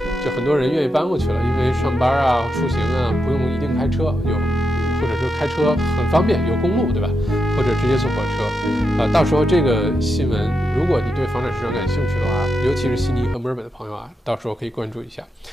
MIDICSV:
0, 0, Header, 1, 4, 480
1, 0, Start_track
1, 0, Tempo, 761421
1, 754, Time_signature, 4, 2, 24, 8
1, 8410, End_track
2, 0, Start_track
2, 0, Title_t, "Trumpet"
2, 0, Program_c, 0, 56
2, 0, Note_on_c, 0, 71, 107
2, 495, Note_off_c, 0, 71, 0
2, 750, Note_on_c, 0, 68, 101
2, 1243, Note_on_c, 0, 70, 109
2, 1253, Note_off_c, 0, 68, 0
2, 1719, Note_off_c, 0, 70, 0
2, 1721, Note_on_c, 0, 68, 108
2, 1967, Note_on_c, 0, 64, 87
2, 1977, Note_off_c, 0, 68, 0
2, 2441, Note_off_c, 0, 64, 0
2, 2693, Note_on_c, 0, 68, 101
2, 3158, Note_on_c, 0, 70, 117
2, 3168, Note_off_c, 0, 68, 0
2, 3636, Note_off_c, 0, 70, 0
2, 3644, Note_on_c, 0, 68, 105
2, 3884, Note_on_c, 0, 64, 90
2, 3894, Note_off_c, 0, 68, 0
2, 4359, Note_off_c, 0, 64, 0
2, 4602, Note_on_c, 0, 68, 111
2, 5084, Note_on_c, 0, 70, 118
2, 5094, Note_off_c, 0, 68, 0
2, 5574, Note_on_c, 0, 68, 109
2, 5584, Note_off_c, 0, 70, 0
2, 5804, Note_on_c, 0, 63, 90
2, 5814, Note_off_c, 0, 68, 0
2, 6279, Note_off_c, 0, 63, 0
2, 6533, Note_on_c, 0, 66, 93
2, 7014, Note_on_c, 0, 68, 99
2, 7024, Note_off_c, 0, 66, 0
2, 7385, Note_on_c, 0, 70, 96
2, 7395, Note_off_c, 0, 68, 0
2, 7483, Note_off_c, 0, 70, 0
2, 7492, Note_on_c, 0, 71, 112
2, 8177, Note_off_c, 0, 71, 0
2, 8215, Note_on_c, 0, 66, 83
2, 8344, Note_on_c, 0, 70, 89
2, 8353, Note_off_c, 0, 66, 0
2, 8410, Note_off_c, 0, 70, 0
2, 8410, End_track
3, 0, Start_track
3, 0, Title_t, "Steel-string acoustic guitar"
3, 0, Program_c, 1, 25
3, 24, Note_on_c, 1, 54, 79
3, 29, Note_on_c, 1, 61, 80
3, 32, Note_on_c, 1, 71, 91
3, 33, Note_on_c, 1, 66, 82
3, 392, Note_off_c, 1, 66, 0
3, 393, Note_off_c, 1, 71, 0
3, 395, Note_off_c, 1, 61, 0
3, 398, Note_off_c, 1, 54, 0
3, 400, Note_on_c, 1, 66, 72
3, 401, Note_on_c, 1, 71, 80
3, 403, Note_on_c, 1, 61, 68
3, 405, Note_on_c, 1, 54, 69
3, 743, Note_off_c, 1, 54, 0
3, 745, Note_off_c, 1, 61, 0
3, 746, Note_on_c, 1, 56, 58
3, 747, Note_on_c, 1, 59, 68
3, 750, Note_off_c, 1, 66, 0
3, 751, Note_off_c, 1, 71, 0
3, 753, Note_on_c, 1, 64, 68
3, 758, Note_on_c, 1, 68, 71
3, 1109, Note_off_c, 1, 68, 0
3, 1116, Note_off_c, 1, 64, 0
3, 1117, Note_on_c, 1, 68, 52
3, 1119, Note_off_c, 1, 59, 0
3, 1122, Note_off_c, 1, 56, 0
3, 1123, Note_on_c, 1, 64, 50
3, 1127, Note_on_c, 1, 59, 43
3, 1594, Note_off_c, 1, 64, 0
3, 1600, Note_off_c, 1, 68, 0
3, 1602, Note_off_c, 1, 59, 0
3, 1602, Note_on_c, 1, 64, 64
3, 1602, Note_on_c, 1, 68, 73
3, 1604, Note_on_c, 1, 59, 65
3, 1609, Note_on_c, 1, 52, 55
3, 1610, Note_on_c, 1, 56, 65
3, 1938, Note_off_c, 1, 52, 0
3, 1942, Note_off_c, 1, 56, 0
3, 1944, Note_off_c, 1, 59, 0
3, 1946, Note_off_c, 1, 64, 0
3, 1946, Note_on_c, 1, 52, 77
3, 1947, Note_off_c, 1, 68, 0
3, 1950, Note_on_c, 1, 56, 80
3, 1952, Note_on_c, 1, 59, 81
3, 1953, Note_on_c, 1, 64, 83
3, 1954, Note_on_c, 1, 68, 89
3, 2310, Note_off_c, 1, 64, 0
3, 2310, Note_off_c, 1, 68, 0
3, 2315, Note_off_c, 1, 59, 0
3, 2317, Note_off_c, 1, 52, 0
3, 2317, Note_on_c, 1, 68, 74
3, 2318, Note_off_c, 1, 56, 0
3, 2318, Note_on_c, 1, 64, 72
3, 2322, Note_on_c, 1, 59, 74
3, 2324, Note_on_c, 1, 52, 66
3, 2326, Note_on_c, 1, 56, 67
3, 2665, Note_off_c, 1, 56, 0
3, 2668, Note_off_c, 1, 59, 0
3, 2670, Note_off_c, 1, 64, 0
3, 2670, Note_off_c, 1, 68, 0
3, 2673, Note_off_c, 1, 52, 0
3, 2673, Note_on_c, 1, 56, 63
3, 2676, Note_on_c, 1, 59, 61
3, 2680, Note_on_c, 1, 64, 63
3, 2685, Note_on_c, 1, 68, 72
3, 3036, Note_off_c, 1, 68, 0
3, 3042, Note_off_c, 1, 64, 0
3, 3043, Note_on_c, 1, 68, 54
3, 3046, Note_off_c, 1, 56, 0
3, 3047, Note_off_c, 1, 59, 0
3, 3050, Note_on_c, 1, 64, 49
3, 3056, Note_on_c, 1, 59, 46
3, 3523, Note_off_c, 1, 64, 0
3, 3525, Note_off_c, 1, 68, 0
3, 3528, Note_on_c, 1, 68, 67
3, 3529, Note_off_c, 1, 59, 0
3, 3530, Note_on_c, 1, 64, 68
3, 3532, Note_on_c, 1, 59, 70
3, 3535, Note_on_c, 1, 56, 65
3, 3539, Note_on_c, 1, 52, 57
3, 3861, Note_off_c, 1, 52, 0
3, 3862, Note_off_c, 1, 56, 0
3, 3863, Note_off_c, 1, 59, 0
3, 3864, Note_off_c, 1, 64, 0
3, 3869, Note_off_c, 1, 68, 0
3, 3869, Note_on_c, 1, 52, 79
3, 3869, Note_on_c, 1, 56, 86
3, 3870, Note_on_c, 1, 59, 82
3, 3872, Note_on_c, 1, 64, 87
3, 3877, Note_on_c, 1, 68, 96
3, 4232, Note_off_c, 1, 68, 0
3, 4235, Note_off_c, 1, 64, 0
3, 4236, Note_off_c, 1, 59, 0
3, 4238, Note_off_c, 1, 52, 0
3, 4240, Note_off_c, 1, 56, 0
3, 4240, Note_on_c, 1, 68, 76
3, 4243, Note_on_c, 1, 64, 81
3, 4244, Note_on_c, 1, 59, 67
3, 4245, Note_on_c, 1, 52, 65
3, 4247, Note_on_c, 1, 56, 63
3, 4574, Note_off_c, 1, 56, 0
3, 4579, Note_off_c, 1, 59, 0
3, 4581, Note_on_c, 1, 56, 66
3, 4587, Note_on_c, 1, 59, 65
3, 4589, Note_off_c, 1, 64, 0
3, 4591, Note_off_c, 1, 68, 0
3, 4592, Note_on_c, 1, 63, 73
3, 4594, Note_off_c, 1, 52, 0
3, 4598, Note_on_c, 1, 68, 72
3, 4956, Note_off_c, 1, 68, 0
3, 4957, Note_off_c, 1, 63, 0
3, 4960, Note_off_c, 1, 56, 0
3, 4962, Note_off_c, 1, 59, 0
3, 4964, Note_on_c, 1, 68, 59
3, 4965, Note_on_c, 1, 63, 58
3, 4969, Note_on_c, 1, 59, 48
3, 4975, Note_on_c, 1, 56, 44
3, 5429, Note_off_c, 1, 63, 0
3, 5429, Note_off_c, 1, 68, 0
3, 5435, Note_off_c, 1, 56, 0
3, 5436, Note_on_c, 1, 68, 73
3, 5437, Note_off_c, 1, 59, 0
3, 5437, Note_on_c, 1, 63, 77
3, 5439, Note_on_c, 1, 59, 71
3, 5442, Note_on_c, 1, 56, 69
3, 5443, Note_on_c, 1, 51, 58
3, 5444, Note_on_c, 1, 44, 66
3, 5776, Note_off_c, 1, 44, 0
3, 5779, Note_off_c, 1, 51, 0
3, 5784, Note_off_c, 1, 56, 0
3, 5784, Note_off_c, 1, 59, 0
3, 5784, Note_off_c, 1, 63, 0
3, 5784, Note_on_c, 1, 44, 85
3, 5785, Note_off_c, 1, 68, 0
3, 5786, Note_on_c, 1, 51, 83
3, 5791, Note_on_c, 1, 59, 91
3, 5792, Note_on_c, 1, 56, 81
3, 5792, Note_on_c, 1, 63, 91
3, 5793, Note_on_c, 1, 68, 91
3, 6157, Note_off_c, 1, 68, 0
3, 6158, Note_off_c, 1, 63, 0
3, 6159, Note_off_c, 1, 56, 0
3, 6160, Note_off_c, 1, 44, 0
3, 6161, Note_off_c, 1, 59, 0
3, 6162, Note_off_c, 1, 51, 0
3, 6164, Note_on_c, 1, 68, 75
3, 6166, Note_on_c, 1, 63, 72
3, 6167, Note_on_c, 1, 56, 73
3, 6168, Note_on_c, 1, 59, 72
3, 6171, Note_on_c, 1, 44, 64
3, 6172, Note_on_c, 1, 51, 61
3, 6501, Note_off_c, 1, 56, 0
3, 6503, Note_on_c, 1, 54, 60
3, 6507, Note_off_c, 1, 59, 0
3, 6508, Note_off_c, 1, 63, 0
3, 6510, Note_on_c, 1, 61, 60
3, 6511, Note_on_c, 1, 66, 66
3, 6512, Note_off_c, 1, 68, 0
3, 6516, Note_off_c, 1, 44, 0
3, 6516, Note_off_c, 1, 51, 0
3, 6516, Note_on_c, 1, 71, 68
3, 6868, Note_off_c, 1, 71, 0
3, 6875, Note_on_c, 1, 71, 54
3, 6877, Note_off_c, 1, 66, 0
3, 6880, Note_off_c, 1, 54, 0
3, 6883, Note_off_c, 1, 61, 0
3, 6885, Note_on_c, 1, 66, 47
3, 6892, Note_on_c, 1, 61, 44
3, 7357, Note_off_c, 1, 66, 0
3, 7357, Note_off_c, 1, 71, 0
3, 7360, Note_on_c, 1, 71, 78
3, 7361, Note_off_c, 1, 61, 0
3, 7364, Note_on_c, 1, 66, 66
3, 7368, Note_on_c, 1, 54, 64
3, 7369, Note_on_c, 1, 61, 67
3, 7704, Note_off_c, 1, 54, 0
3, 7706, Note_off_c, 1, 61, 0
3, 7709, Note_off_c, 1, 66, 0
3, 7710, Note_off_c, 1, 71, 0
3, 7711, Note_on_c, 1, 54, 85
3, 7714, Note_on_c, 1, 61, 82
3, 7717, Note_on_c, 1, 66, 86
3, 7720, Note_on_c, 1, 71, 91
3, 8074, Note_off_c, 1, 66, 0
3, 8075, Note_off_c, 1, 71, 0
3, 8080, Note_off_c, 1, 61, 0
3, 8081, Note_off_c, 1, 54, 0
3, 8082, Note_on_c, 1, 66, 77
3, 8082, Note_on_c, 1, 71, 76
3, 8088, Note_on_c, 1, 54, 70
3, 8088, Note_on_c, 1, 61, 75
3, 8410, Note_off_c, 1, 54, 0
3, 8410, Note_off_c, 1, 61, 0
3, 8410, Note_off_c, 1, 66, 0
3, 8410, Note_off_c, 1, 71, 0
3, 8410, End_track
4, 0, Start_track
4, 0, Title_t, "Fingered electric bass"
4, 0, Program_c, 2, 33
4, 748, Note_on_c, 2, 28, 109
4, 1686, Note_off_c, 2, 28, 0
4, 1707, Note_on_c, 2, 28, 108
4, 2406, Note_off_c, 2, 28, 0
4, 2430, Note_on_c, 2, 30, 91
4, 2653, Note_off_c, 2, 30, 0
4, 2673, Note_on_c, 2, 28, 107
4, 3609, Note_off_c, 2, 28, 0
4, 3635, Note_on_c, 2, 28, 109
4, 4329, Note_off_c, 2, 28, 0
4, 4349, Note_on_c, 2, 30, 89
4, 4572, Note_off_c, 2, 30, 0
4, 4585, Note_on_c, 2, 32, 123
4, 5524, Note_off_c, 2, 32, 0
4, 5547, Note_on_c, 2, 32, 116
4, 6245, Note_off_c, 2, 32, 0
4, 6269, Note_on_c, 2, 28, 88
4, 6491, Note_off_c, 2, 28, 0
4, 6508, Note_on_c, 2, 30, 106
4, 7445, Note_off_c, 2, 30, 0
4, 7477, Note_on_c, 2, 30, 114
4, 8169, Note_off_c, 2, 30, 0
4, 8191, Note_on_c, 2, 30, 92
4, 8410, Note_off_c, 2, 30, 0
4, 8410, End_track
0, 0, End_of_file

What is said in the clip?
就很多人愿意搬过去了，因为上班啊、出行啊不用一定开车，有或者是开车很方便，有公路对吧？或者直接坐火车，啊，到时候这个新闻，如果你对房产市场感兴趣的话，尤其是悉尼和墨尔本的朋友啊，到时候可以关注一下，